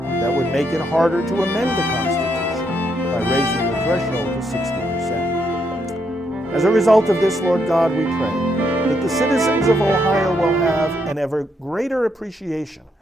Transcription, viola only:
\new Staff \with { instrumentName = "Viola" } { \time 3/4 \key f \major \tempo 4 = 114 a2 g4 | c'2. | bes4 a4 bes4 | a4 c'8. bes16 a8. g16 |
a'4 a'2 | c''4 bes'4 a'4 | a'4 f'4 g'4 | }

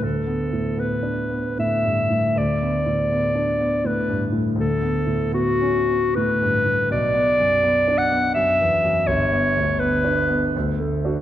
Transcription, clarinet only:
\new Staff \with { instrumentName = "Clarinet" } { \time 3/4 \key g \lydian \tempo 4 = 81 a'4 b'4 e''4 | d''2 b'8 r8 | a'4 fis'4 b'4 | d''4. fis''8 e''4 |
cis''4 b'4 r4 | }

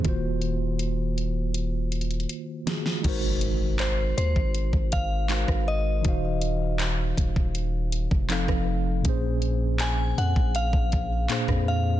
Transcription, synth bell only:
\new Staff \with { instrumentName = "Synth bell" } { \time 4/4 \key ees \dorian \tempo 4 = 80 r1 | r4 c''8 c''4 f''4 ees''8~ | ees''4 r2. | r4 aes''8 ges''8 f''4. f''8 | }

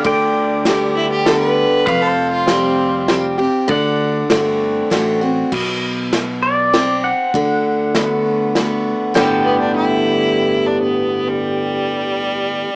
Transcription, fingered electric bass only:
\new Staff \with { instrumentName = "Fingered electric bass" } { \clef bass \time 3/4 \key d \dorian \tempo 4 = 99 d,2. | f,,2. | d,4 g,,4 a,,4 | \key g \major b,,2. |
d,2. | g,,2.~ | g,,2. | }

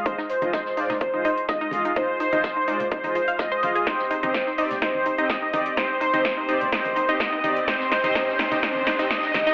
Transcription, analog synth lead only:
\new Staff \with { instrumentName = "Analog synth lead" } { \time 4/4 \key f \dorian \tempo 4 = 126 c''8 c''4. c''4 ees''4 | c''8 c''4. c''4 ees''4 | c''8 c''4. c''4 ees''4 | c''8 c''4. c''4 ees''4 |
c''8 c''4. c''4 ees''4 | }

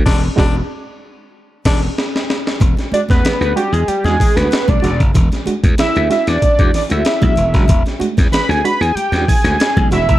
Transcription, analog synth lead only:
\new Staff \with { instrumentName = "Analog synth lead" } { \time 4/4 \key e \mixolydian \tempo 4 = 94 r1 | r8 d''16 b'8 b'16 g'16 gis'16 g'16 gis'16 gis'16 b'8 d''8 r16 | r4 e''8 e''16 d''16 d''8 d''16 e''4~ e''16~ | e''16 r8. b''16 gis''16 b''16 gis''16 g''8 gis''4 e''8 | }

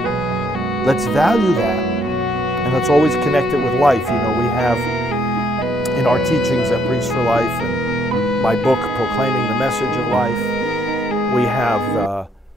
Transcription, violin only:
\new Staff \with { instrumentName = "Violin" } { \time 4/4 \key gis \minor \tempo 4 = 60 gis'8 fis'8 dis'8 e'8 fis'2 | gis'8 ais'8 gis'8 b'4. gis'8 ais'8 | b'8 gis'4. ais'4 gis'4 | }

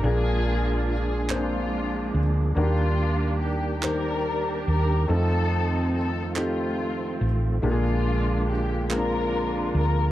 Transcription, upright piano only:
<<
  \new Staff \with { instrumentName = "Upright piano" } { \time 6/8 \key bes \mixolydian \tempo 4. = 47 <bes d' f' aes' bes'>4 r8 <bes c' d' f' aes' c''>4 r8 | <bes d' ges' g' bes'>4 r8 <ees bes d' g' c''>4 r8 | <a c' ees' f' a'>4 r8 <a c' ees' f' g'>4 r8 | <aes bes d' f' g' aes'>4 r8 <aes bes c' d' f' bes'>4 r8 | }
  \new Staff \with { instrumentName = "Upright piano" } { \clef bass \time 6/8 \key bes \mixolydian bes,4. r4. | ees4. r4. | r2. | bes,4. r4. | }
>>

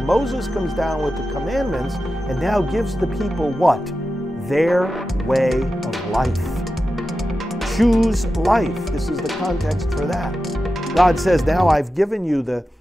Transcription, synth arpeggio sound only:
\new Staff \with { instrumentName = "Synth arpeggio sound" } { \clef bass \time 4/4 \key f \dorian \tempo 4 = 143 r1 | f'16 f16 f16 f16 r16 f16 f'16 f16 r16 c'16 f16 r16 f16 f16 f'16 f16 | r1 | f16 r16 f16 f16 f'16 f16 f16 f16 r16 f16 f'16 f16 r16 c'16 f16 r16 |
f16 f16 f'16 f16 f16 f16 r16 f16 f'16 f16 r16 c'16 f16 r16 f16 f16 | f'16 f16 f16 f16 r16 f16 f'16 f16 r16 c'16 f16 r16 f16 f16 f'16 f16 | f16 f16 r16 f16 f'16 f16 r16 c'16 f16 r16 f'16 f16 c'16 g16 c'16 g16 | }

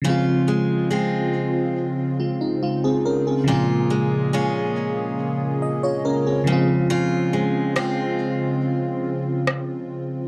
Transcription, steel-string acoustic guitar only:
\new Staff \with { instrumentName = "Steel-string acoustic guitar" } { \clef bass \time 4/4 \key des \major \tempo 4 = 70 <des f'>8 aes8 <aes c' f'>2. | <bes, f'>8 aes8 <aes des' f'>2~ <aes des' f'>8 des8 | <des f'>8 aes8 <aes c' f'>2. | }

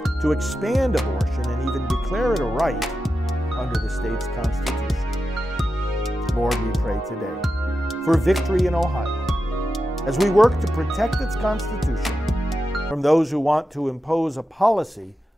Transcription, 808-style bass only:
\new Staff \with { instrumentName = "808-style bass" } { \clef bass \time 4/4 \key des \major \tempo 4 = 130 des,4 r8 des,4 des,4. | ees,,2~ ees,,8 ees,4 bes,,8 | ges,,4. ges,,8 des,8 ges,,4. | aes,,4. aes,,4 aes,,8 r4 |
des,4 r8 des,4 des,4. | ees,,2~ ees,,8 ees,4 bes,,8 | ges,,4. ges,,8 des,8 ges,,4. | }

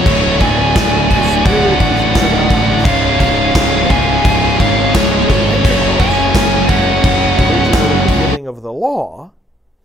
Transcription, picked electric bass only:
\new Staff \with { instrumentName = "Picked electric bass" } { \clef bass \time 4/4 \tempo 4 = 86 d,,8 d,,8 d,,8 d,,8 d,,8 a,,8 d,,8 a,,8 | cis,,8 cis,,8 cis,,8 cis,,8 cis,,8 gis,,8 cis,,8 gis,,8 | fis,,8 fis,,8 fis,,8 fis,,8 fis,,8 cis,,8 fis,,8 cis,8 | }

